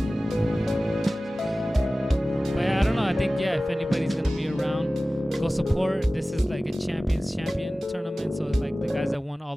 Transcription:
0.00 1.35 A1 loud
0.00 2.09 E3 medium
0.00 1.00 G#3 medium
0.00 4.21 G#3 medium
0.00 1.00 B3 soft
0.00 2.09 B3 medium
0.00 1.00 C#4 medium
0.00 4.21 G#4 medium
0.31 0.65 B4 medium
0.31 closed hi-hat medium
0.67 1.41 C#5 medium
0.67 closed hi-hat medium
1.04 snare loud
1.04 closed hi-hat medium
1.39 1.72 A1 medium
1.39 1.76 E5 loud
1.39 closed hi-hat medium
1.74 2.08 C2 medium
1.74 2.12 D#5 medium
1.74 kick medium
1.74 closed hi-hat soft
2.10 3.59 C#2 loud
2.10 3.14 C3 soft
2.10 4.23 C3 medium
2.10 3.13 F3 medium
2.10 4.23 F3 medium
2.10 4.23 D#4 medium
2.10 3.14 D#4 medium
2.10 3.16 C#5 medium
2.10 kick loud
2.10 closed hi-hat medium
2.45 closed hi-hat medium
2.82 kick medium
2.82 closed hi-hat medium
3.17 3.33 C#5 loud
3.53 4.27 A#4 loud
3.90 4.22 C2 loud
3.90 4.22 F3 soft
3.90 4.22 C4 soft
3.90 4.22 D#4 medium
3.90 snare loud
4.09 snare medium
4.23 6.00 C#2 medium
4.23 6.35 F3 soft
4.23 6.36 C4 soft
4.23 6.36 D#4 soft
4.23 4.40 G#4 medium
4.23 kick medium
4.23 crash medium
4.59 5.33 C5 loud
4.59 closed hi-hat medium
4.96 closed hi-hat soft
5.30 5.47 A#4 medium
5.30 cross-stick medium
5.30 closed hi-hat medium
5.66 6.34 G#4 medium
5.66 closed hi-hat soft
6.02 6.36 F1 medium
6.02 kick medium
6.02 closed hi-hat soft
6.38 7.87 F#1 loud
6.38 6.87 G#3 soft
6.38 6.87 A3 soft
6.38 7.06 F4 medium
6.38 6.87 F#4 medium
6.38 kick medium
6.38 closed hi-hat medium
6.73 closed hi-hat medium
7.10 kick medium
7.10 closed hi-hat soft
7.46 7.83 C#5 medium
7.46 cross-stick loud
7.46 closed hi-hat medium
7.81 8.56 A4 medium
7.81 closed hi-hat soft
8.17 8.50 G#1 medium
8.17 8.50 A3 soft
8.17 8.50 F#4 medium
8.17 8.50 G#4 soft
8.17 closed hi-hat soft
8.53 9.15 A1 loud
8.53 9.15 G#3 soft
8.53 9.15 B3 soft
8.53 9.15 C#4 medium
8.53 8.84 G#4 medium
8.53 kick medium
8.53 closed hi-hat medium
8.81 8.89 C5 medium
8.88 9.15 C#5 loud
8.88 closed hi-hat medium

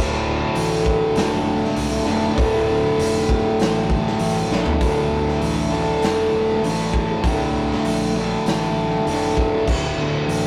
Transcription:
0.00 0.40 D1 medium
0.00 2.08 D2 medium
0.00 2.06 A2 medium
0.00 2.05 D3 medium
0.55 1.00 A1 loud
0.55 open hi-hat medium
0.86 kick medium
1.15 1.61 F1 medium
1.15 snare loud
1.15 open hi-hat medium
1.65 snare soft
1.76 1.99 C2 medium
1.76 open hi-hat medium
2.05 2.29 F1 medium
2.05 2.36 D2 medium
2.05 2.36 A2 medium
2.05 2.39 D3 medium
2.36 2.83 D1 medium
2.36 4.48 D2 medium
2.36 4.49 A2 loud
2.36 4.49 D3 loud
2.36 kick loud
2.36 open hi-hat medium
2.98 3.43 F1 medium
2.98 open hi-hat medium
3.29 kick medium
3.59 4.04 A1 loud
3.59 snare loud
3.59 open hi-hat medium
3.90 kick medium
4.07 snare soft
4.19 4.42 A1 medium
4.19 open hi-hat medium
4.49 4.72 A#1 medium
4.49 4.80 D2 medium
4.49 4.80 A2 medium
4.49 4.79 D3 medium
4.49 snare medium
4.66 floor tom loud
4.81 5.06 D1 medium
4.81 5.73 D2 medium
4.81 5.71 A2 medium
4.81 5.70 D3 loud
4.81 kick loud
4.81 open hi-hat medium
5.10 5.36 G1 medium
5.29 snare soft
5.41 5.91 A1 medium
5.41 open hi-hat medium
5.70 6.62 D2 medium
5.70 6.61 A2 medium
5.70 6.65 D3 medium
6.01 6.26 F1 medium
6.01 snare loud
6.01 open hi-hat medium
6.32 6.57 F1 medium
6.62 7.12 A1 medium
6.62 7.23 D2 medium
6.62 7.23 A2 medium
6.62 7.26 D3 medium
6.62 open hi-hat medium
6.94 kick medium
7.23 7.73 C2 medium
7.23 8.18 D2 medium
7.23 8.13 A2 medium
7.23 8.14 D3 medium
7.23 kick loud
7.23 open hi-hat medium
7.72 snare soft
7.84 8.34 A#1 medium
7.84 open hi-hat medium
8.15 9.05 D2 medium
8.15 9.05 A2 medium
8.15 9.08 D3 medium
8.45 8.95 A1 medium
8.45 snare loud
8.45 open hi-hat medium
9.06 9.55 F1 medium
9.06 9.65 D2 medium
9.06 9.65 A2 medium
9.06 9.67 D3 medium
9.06 open hi-hat medium
9.37 kick loud
9.65 9.92 D1 loud
9.65 10.46 D2 medium
9.65 10.46 A2 medium
9.65 10.46 D3 loud
9.65 kick loud
9.65 crash loud
9.95 10.20 G1 loud
10.26 10.46 A1 loud
10.26 open hi-hat medium

